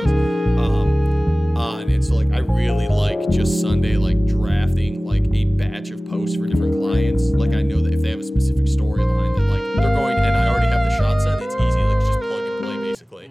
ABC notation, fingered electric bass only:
X:1
M:4/4
L:1/16
Q:1/4=74
K:Ab
V:1 name="Fingered electric bass" clef=bass
D,, z B,,, A,,, D,,2 E,,2 z C,, D,,2 B,,,2 G,,, z | F,,, z F,,, A,,, A,,,2 F,,,2 z A,,, G,,,2 z4 | E,, z C,, B,,, D,,2 E,,2 z C,, D,,2 B,,,2 G,,, z | A,,, z G,,, B,,, B,,,2 G,,,2 z B,,, A,,,2 z4 |]